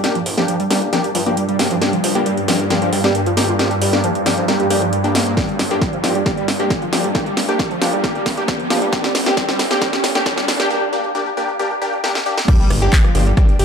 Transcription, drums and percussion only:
0.04 snare medium
0.04 closed hi-hat medium
0.15 closed hi-hat medium
0.26 open hi-hat loud
0.38 snare soft
0.48 closed hi-hat medium
0.60 closed hi-hat medium
0.71 snare medium
0.71 open hi-hat loud
0.82 closed hi-hat medium
0.93 snare medium
0.93 closed hi-hat medium
1.04 closed hi-hat medium
1.15 open hi-hat loud
1.26 closed hi-hat medium
1.37 closed hi-hat medium
1.49 closed hi-hat medium
1.59 snare medium
1.59 open hi-hat loud
1.71 closed hi-hat medium
1.82 snare medium
1.82 closed hi-hat medium
1.93 closed hi-hat medium
2.04 open hi-hat loud
2.15 closed hi-hat medium
2.26 closed hi-hat medium
2.37 closed hi-hat medium
2.48 snare medium
2.48 open hi-hat loud
2.60 closed hi-hat medium
2.70 snare medium
2.70 closed hi-hat medium
2.82 closed hi-hat medium
2.93 open hi-hat loud
3.04 snare medium
3.04 closed hi-hat medium
3.15 closed hi-hat medium
3.26 closed hi-hat medium
3.37 snare medium
3.37 open hi-hat loud
3.59 snare medium
3.59 closed hi-hat medium
3.71 closed hi-hat soft
3.82 open hi-hat loud
3.93 snare medium
4.04 closed hi-hat medium
4.15 closed hi-hat medium
4.26 snare medium
4.26 open hi-hat loud
4.38 closed hi-hat medium
4.48 snare medium
4.48 closed hi-hat medium
4.60 closed hi-hat medium
4.70 open hi-hat loud
4.82 closed hi-hat medium
4.93 closed hi-hat medium
5.04 closed hi-hat medium
5.15 snare medium
5.15 open hi-hat loud
5.27 closed hi-hat medium
5.37 kick loud
5.37 snare medium
5.37 closed hi-hat medium
5.49 closed hi-hat soft
5.59 snare medium
5.59 open hi-hat loud
5.71 closed hi-hat medium
5.82 kick loud
5.82 snare medium
5.82 closed hi-hat medium
5.93 closed hi-hat soft
6.04 snare medium
6.04 open hi-hat loud
6.15 closed hi-hat medium
6.26 kick loud
6.26 snare medium
6.26 closed hi-hat medium
6.38 closed hi-hat medium
6.48 snare medium
6.48 open hi-hat loud
6.60 closed hi-hat medium
6.70 kick loud
6.70 snare medium
6.70 closed hi-hat medium
6.82 closed hi-hat soft
6.93 snare medium
6.93 open hi-hat loud
7.04 closed hi-hat medium
7.15 kick loud
7.15 snare medium
7.15 closed hi-hat medium
7.26 closed hi-hat soft
7.37 snare medium
7.37 open hi-hat loud
7.49 closed hi-hat medium
7.59 kick loud
7.59 snare medium
7.59 closed hi-hat medium
7.71 closed hi-hat medium
7.82 snare medium
7.82 open hi-hat loud
7.93 closed hi-hat medium
8.04 kick loud
8.04 snare medium
8.04 closed hi-hat medium
8.15 closed hi-hat medium
8.26 kick medium
8.26 snare medium
8.26 open hi-hat loud
8.37 closed hi-hat medium
8.48 kick loud
8.48 snare medium
8.48 closed hi-hat medium
8.60 closed hi-hat soft
8.70 snare medium
8.70 open hi-hat loud
8.82 closed hi-hat medium
8.93 kick loud
8.93 snare medium
8.93 closed hi-hat medium
9.04 snare medium
9.04 closed hi-hat medium
9.15 snare loud
9.15 open hi-hat loud
9.26 snare medium
9.26 closed hi-hat medium
9.37 kick loud
9.37 snare medium
9.37 closed hi-hat medium
9.49 snare medium
9.49 closed hi-hat medium
9.59 snare loud
9.59 open hi-hat loud
9.71 snare medium
9.71 closed hi-hat medium
9.82 kick loud
9.82 snare medium
9.82 closed hi-hat medium
9.93 snare medium
9.93 closed hi-hat medium
10.04 snare loud
10.04 open hi-hat loud
10.15 snare medium
10.26 kick loud
10.26 snare loud
10.26 closed hi-hat medium
10.38 snare medium
10.38 closed hi-hat medium
10.48 snare loud
10.48 open hi-hat loud
10.60 snare medium
10.60 closed hi-hat medium
12.04 snare medium
12.15 snare medium
12.38 snare medium
12.48 kick loud
12.48 closed hi-hat medium
12.48 crash loud
12.60 closed hi-hat medium
12.70 cross-stick medium
12.70 open hi-hat loud
12.93 kick loud
12.93 clap loud
12.93 closed hi-hat medium
13.04 cross-stick medium
13.04 closed hi-hat medium
13.15 open hi-hat loud
13.27 closed hi-hat medium
13.37 kick loud
13.37 cross-stick medium
13.37 closed hi-hat medium
13.49 closed hi-hat medium
13.59 open hi-hat loud

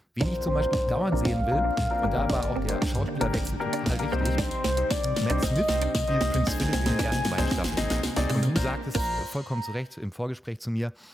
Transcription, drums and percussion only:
0.21 kick loud
0.21 snare medium
0.73 kick loud
0.73 snare medium
1.25 kick loud
1.25 snare medium
1.77 kick loud
1.77 snare medium
2.30 kick loud
2.30 snare medium
2.43 closed hi-hat medium
2.69 closed hi-hat medium
2.82 kick loud
2.82 snare medium
2.95 closed hi-hat medium
3.21 closed hi-hat medium
3.34 kick loud
3.34 snare medium
3.47 closed hi-hat medium
3.73 closed hi-hat medium
3.86 kick loud
3.86 snare medium
3.99 closed hi-hat soft
4.25 closed hi-hat medium
4.38 kick loud
4.38 snare medium
4.38 tambourine soft
4.51 closed hi-hat medium
4.51 tambourine soft
4.64 snare medium
4.64 tambourine medium
4.77 closed hi-hat medium
4.90 kick loud
4.90 snare medium
4.90 tambourine medium
5.03 closed hi-hat medium
5.16 snare medium
5.16 tambourine soft
5.30 closed hi-hat medium
5.43 kick loud
5.43 snare medium
5.43 tambourine medium
5.56 closed hi-hat medium
5.56 tambourine soft
5.68 snare loud
5.68 tambourine medium
5.82 closed hi-hat medium
5.82 tambourine soft
5.95 kick loud
5.95 snare loud
5.95 tambourine medium
6.08 closed hi-hat medium
6.21 snare loud
6.21 tambourine soft
6.34 closed hi-hat medium
6.34 tambourine soft
6.47 kick loud
6.47 snare loud
6.47 tambourine soft
6.60 snare loud
6.60 closed hi-hat medium
6.60 tambourine soft
6.73 snare loud
6.73 open hi-hat medium
6.73 tambourine medium
6.86 snare loud
6.86 closed hi-hat medium
6.99 kick loud
6.99 snare loud
6.99 tambourine medium
7.12 snare loud
7.12 closed hi-hat medium
7.25 snare loud
7.25 open hi-hat medium
7.25 tambourine medium
7.38 snare loud
7.38 closed hi-hat medium
7.51 kick loud
7.51 snare loud
7.51 tambourine medium
7.64 snare loud
7.64 closed hi-hat medium
7.77 snare loud
7.77 open hi-hat medium
7.77 tambourine medium
7.90 snare loud
7.90 closed hi-hat medium
7.90 tambourine soft
8.03 snare loud
8.03 tambourine medium
8.16 snare loud
8.16 closed hi-hat medium
8.30 open hi-hat medium
8.30 tambourine soft
8.43 closed hi-hat medium
8.43 tambourine soft
8.56 kick loud
8.56 snare medium
8.56 tambourine medium
8.95 kick loud
8.95 crash medium
8.95 tambourine medium

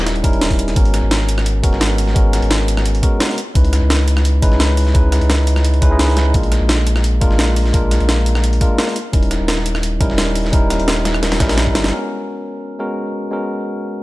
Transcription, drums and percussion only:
0.06 snare loud
0.06 closed hi-hat medium
0.16 closed hi-hat soft
0.24 kick loud
0.24 closed hi-hat medium
0.33 closed hi-hat soft
0.41 snare soft
0.41 snare loud
0.41 closed hi-hat medium
0.51 kick medium
0.51 snare soft
0.51 closed hi-hat medium
0.59 closed hi-hat soft
0.59 closed hi-hat medium
0.68 snare soft
0.68 closed hi-hat medium
0.76 kick loud
0.76 closed hi-hat medium
0.85 closed hi-hat soft
0.94 cross-stick soft
0.94 snare soft
0.94 closed hi-hat medium
1.11 snare loud
1.11 closed hi-hat medium
1.20 snare soft
1.28 closed hi-hat medium
1.28 closed hi-hat loud
1.38 cross-stick soft
1.38 snare soft
1.46 closed hi-hat medium
1.64 kick loud
1.64 closed hi-hat medium
1.73 snare soft
1.81 snare loud
1.81 closed hi-hat medium
1.98 closed hi-hat medium
1.98 open hi-hat medium
2.07 snare soft
2.16 kick loud
2.16 closed hi-hat medium
2.33 cross-stick soft
2.33 snare soft
2.33 closed hi-hat medium
2.42 closed hi-hat soft
2.51 snare loud
2.51 closed hi-hat medium
2.68 closed hi-hat medium
2.77 cross-stick soft
2.77 snare medium
2.86 closed hi-hat medium
2.95 closed hi-hat soft
3.03 kick loud
3.03 closed hi-hat medium
3.20 snare loud
3.20 closed hi-hat medium
3.30 snare soft
3.38 closed hi-hat medium
3.55 kick loud
3.55 closed hi-hat medium
3.65 closed hi-hat soft
3.73 cross-stick soft
3.73 snare soft
3.73 closed hi-hat medium
3.90 snare loud
3.90 closed hi-hat medium
3.99 snare soft
4.08 closed hi-hat medium
4.17 cross-stick medium
4.17 snare soft
4.25 closed hi-hat medium
4.42 kick loud
4.42 closed hi-hat medium
4.52 snare soft
4.60 snare loud
4.60 closed hi-hat medium
4.77 closed hi-hat medium
4.77 open hi-hat medium
4.87 snare soft
4.95 kick loud
4.95 closed hi-hat medium
5.12 cross-stick soft
5.12 snare medium
5.12 closed hi-hat medium
5.21 closed hi-hat soft
5.30 snare loud
5.30 closed hi-hat medium
5.47 closed hi-hat medium
5.56 cross-stick soft
5.56 snare medium
5.64 closed hi-hat medium
5.74 closed hi-hat soft
5.82 kick loud
5.82 closed hi-hat medium
5.99 snare loud
5.99 closed hi-hat medium
6.08 snare soft
6.17 snare loud
6.17 closed hi-hat medium
6.34 kick loud
6.34 closed hi-hat medium
6.43 closed hi-hat soft
6.52 cross-stick soft
6.52 snare soft
6.52 closed hi-hat medium
6.69 snare loud
6.69 closed hi-hat medium
6.78 snare soft
6.87 closed hi-hat medium
6.96 cross-stick soft
6.96 snare soft
7.04 closed hi-hat medium
7.21 kick loud
7.21 closed hi-hat medium
7.31 snare soft
7.39 snare loud
7.39 closed hi-hat medium
7.56 closed hi-hat medium
7.56 open hi-hat medium
7.66 snare soft
7.74 kick loud
7.74 closed hi-hat medium
7.91 cross-stick soft
7.91 snare soft
7.91 closed hi-hat medium
8.00 closed hi-hat soft
8.09 snare loud
8.09 closed hi-hat medium
8.26 closed hi-hat medium
8.35 cross-stick soft
8.35 snare medium
8.44 closed hi-hat medium
8.53 closed hi-hat soft
8.61 kick loud
8.61 closed hi-hat medium
8.79 snare loud
8.79 closed hi-hat medium
8.88 snare soft
8.96 closed hi-hat medium
9.13 kick loud
9.13 closed hi-hat medium
9.23 closed hi-hat soft
9.31 cross-stick soft
9.31 snare soft
9.31 closed hi-hat medium
9.48 snare loud
9.48 closed hi-hat medium
9.57 snare soft
9.66 closed hi-hat medium
9.75 cross-stick soft
9.75 snare soft
9.83 closed hi-hat medium
10.01 kick loud
10.01 closed hi-hat medium
10.10 snare soft
10.18 snare loud
10.18 closed hi-hat medium
10.35 closed hi-hat medium
10.35 open hi-hat medium
10.45 snare soft
10.53 kick loud
10.53 closed hi-hat medium
10.70 cross-stick soft
10.70 snare medium
10.70 closed hi-hat medium
10.70 closed hi-hat loud
10.80 closed hi-hat soft
10.88 snare loud
10.88 closed hi-hat medium
11.05 snare loud
11.05 closed hi-hat medium
11.14 cross-stick soft
11.23 snare loud
11.23 snare medium
11.23 closed hi-hat medium
11.32 snare loud
11.32 snare medium
11.32 closed hi-hat medium
11.40 kick loud
11.40 snare loud
11.40 closed hi-hat loud
11.40 closed hi-hat medium
11.49 snare medium
11.49 snare loud
11.49 closed hi-hat medium
11.58 snare medium
11.58 snare loud
11.58 closed hi-hat medium
11.67 kick medium
11.75 snare loud
11.75 closed hi-hat medium
11.84 snare medium
11.84 closed hi-hat medium
11.88 snare medium
11.88 closed hi-hat medium

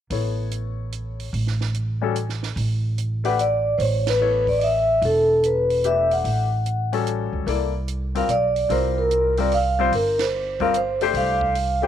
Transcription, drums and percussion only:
0.10 open hi-hat soft
0.51 closed hi-hat soft
0.92 closed hi-hat soft
1.20 open hi-hat soft
1.34 open hi-hat soft
1.47 snare soft
1.61 snare soft
1.75 closed hi-hat soft
2.16 closed hi-hat soft
2.29 snare soft
2.43 snare soft
2.57 open hi-hat soft
2.98 closed hi-hat soft
3.25 open hi-hat soft
3.39 closed hi-hat soft
3.80 open hi-hat soft
4.07 snare medium
4.07 ride medium
4.47 kick soft
4.47 open hi-hat soft
4.61 open hi-hat soft
5.02 open hi-hat soft
5.43 closed hi-hat soft
5.70 open hi-hat soft
5.84 closed hi-hat soft
6.11 open hi-hat soft
6.25 open hi-hat soft
6.66 closed hi-hat soft
6.93 open hi-hat soft
7.07 closed hi-hat soft
7.47 open hi-hat soft
7.88 closed hi-hat soft
8.15 open hi-hat soft
8.29 closed hi-hat soft
8.56 open hi-hat soft
8.70 open hi-hat soft
9.11 closed hi-hat soft
9.37 open hi-hat soft
9.52 open hi-hat soft
9.93 open hi-hat soft
10.19 snare medium
10.19 ride medium
10.60 kick soft
10.60 open hi-hat soft
10.74 closed hi-hat soft
11.01 open hi-hat soft
11.14 open hi-hat soft
11.41 kick soft
11.55 open hi-hat soft

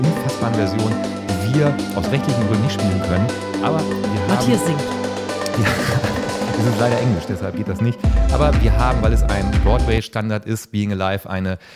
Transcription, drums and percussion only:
0.04 snare medium
0.04 closed hi-hat soft
0.04 tambourine soft
0.04 low conga medium
0.16 cross-stick medium
0.16 closed hi-hat soft
0.16 tambourine soft
0.29 snare medium
0.29 open hi-hat loud
0.29 tambourine medium
0.41 closed hi-hat soft
0.41 tambourine soft
0.41 low conga medium
0.54 cross-stick soft
0.54 snare medium
0.54 closed hi-hat soft
0.54 tambourine soft
0.66 closed hi-hat soft
0.66 tambourine soft
0.79 snare medium
0.79 open hi-hat medium
0.79 tambourine medium
0.91 cross-stick medium
0.91 closed hi-hat soft
0.91 tambourine soft
1.04 snare medium
1.04 closed hi-hat soft
1.04 tambourine soft
1.16 closed hi-hat soft
1.29 cross-stick soft
1.29 snare medium
1.29 open hi-hat loud
1.29 tambourine medium
1.29 high conga medium
1.41 closed hi-hat soft
1.41 tambourine soft
1.54 snare medium
1.54 closed hi-hat medium
1.54 tambourine soft
1.66 cross-stick medium
1.66 closed hi-hat soft
1.66 tambourine soft
1.79 snare medium
1.79 open hi-hat medium
1.79 tambourine medium
1.79 high conga medium
1.91 closed hi-hat soft
1.91 tambourine soft
2.04 cross-stick soft
2.04 snare medium
2.04 closed hi-hat soft
2.04 tambourine soft
2.04 low conga medium
2.16 closed hi-hat soft
2.16 tambourine soft
2.29 snare medium
2.29 open hi-hat loud
2.29 tambourine medium
2.41 cross-stick medium
2.41 closed hi-hat medium
2.41 tambourine soft
2.41 low conga medium
2.54 snare medium
2.54 closed hi-hat soft
2.54 tambourine soft
2.66 closed hi-hat soft
2.66 tambourine soft
2.79 cross-stick soft
2.79 snare medium
2.79 open hi-hat medium
2.79 tambourine medium
2.91 closed hi-hat medium
2.91 tambourine soft
3.04 snare medium
3.04 closed hi-hat medium
3.04 tambourine soft
3.16 cross-stick medium
3.16 closed hi-hat soft
3.16 tambourine soft
3.29 snare medium
3.29 open hi-hat loud
3.29 tambourine medium
3.29 high conga medium
3.41 closed hi-hat medium
3.41 tambourine soft
3.54 cross-stick soft
3.54 snare medium
3.54 closed hi-hat medium
3.54 tambourine soft
3.66 closed hi-hat soft
3.66 tambourine soft
3.79 snare medium
3.79 open hi-hat medium
3.79 tambourine medium
3.79 high conga medium
3.91 cross-stick medium
3.91 closed hi-hat medium
3.91 tambourine soft
4.04 snare medium
4.04 closed hi-hat medium
4.04 tambourine soft
4.04 low conga medium
4.16 snare medium
4.16 closed hi-hat soft
4.16 tambourine soft
4.29 cross-stick soft
4.29 snare medium
4.29 open hi-hat loud
4.29 tambourine medium
4.41 snare medium
4.41 closed hi-hat medium
4.41 tambourine soft
4.41 low conga medium
4.54 snare medium
4.54 closed hi-hat medium
4.54 tambourine soft
4.66 cross-stick medium
4.66 snare medium
4.66 closed hi-hat soft
4.66 tambourine soft
4.79 snare medium
4.79 open hi-hat medium
4.79 tambourine medium
4.91 snare medium
4.91 closed hi-hat medium
4.91 tambourine soft
5.04 cross-stick soft
5.04 snare medium
5.04 closed hi-hat medium
5.04 tambourine soft
5.17 snare medium
5.17 closed hi-hat soft
5.17 tambourine soft
5.29 snare loud
5.29 open hi-hat loud
5.29 tambourine medium
5.29 high conga medium
5.41 cross-stick medium
5.41 snare medium
5.41 closed hi-hat medium
5.41 tambourine soft
5.54 snare loud
5.54 closed hi-hat medium
5.54 tambourine soft
5.67 snare medium
5.67 closed hi-hat soft
5.67 tambourine soft
5.79 cross-stick soft
5.79 snare loud
5.79 open hi-hat medium
5.79 tambourine medium
5.79 high conga loud
5.91 snare medium
5.91 closed hi-hat medium
5.91 tambourine soft
6.04 snare loud
6.04 closed hi-hat medium
6.04 tambourine soft
6.04 low conga medium
6.10 snare medium
6.16 cross-stick medium
6.16 snare medium
6.16 closed hi-hat soft
6.16 tambourine soft
6.23 snare medium
6.29 snare loud
6.29 open hi-hat loud
6.29 tambourine medium
6.35 snare medium
6.41 snare medium
6.41 closed hi-hat medium
6.41 tambourine soft
6.41 low conga medium
6.48 snare medium
6.54 cross-stick soft
6.54 snare loud
6.54 closed hi-hat medium
6.54 tambourine soft
6.60 snare medium
6.67 snare medium
6.67 closed hi-hat soft
6.67 tambourine soft
6.73 snare medium
6.79 snare loud
6.79 open hi-hat medium
6.79 tambourine medium
6.85 snare medium
6.91 cross-stick medium
6.91 snare medium
6.91 closed hi-hat medium
6.91 tambourine soft
6.91 high conga medium
6.98 snare medium
8.04 kick loud
8.04 closed hi-hat medium
8.04 crash loud
8.04 tambourine soft
8.04 low conga medium
8.16 cross-stick medium
8.16 closed hi-hat soft
8.16 tambourine soft
8.29 open hi-hat loud
8.29 tambourine medium
8.41 closed hi-hat medium
8.41 tambourine soft
8.41 low conga medium
8.54 kick loud
8.54 cross-stick soft
8.54 clap loud
8.54 closed hi-hat medium
8.54 tambourine soft
8.67 closed hi-hat soft
8.67 tambourine soft
8.79 open hi-hat medium
8.79 tambourine medium
8.91 cross-stick medium
8.91 closed hi-hat medium
8.91 tambourine soft
9.04 kick loud
9.04 closed hi-hat medium
9.04 tambourine soft
9.16 closed hi-hat soft
9.16 tambourine soft
9.29 cross-stick soft
9.29 open hi-hat loud
9.29 tambourine medium
9.29 high conga medium
9.41 closed hi-hat medium
9.41 tambourine soft
9.54 kick loud
9.54 clap loud
9.54 closed hi-hat medium
9.54 tambourine soft
9.66 cross-stick medium
9.66 tambourine soft
9.79 open hi-hat medium
9.79 tambourine medium
9.79 high conga loud
9.92 closed hi-hat medium
9.92 tambourine soft

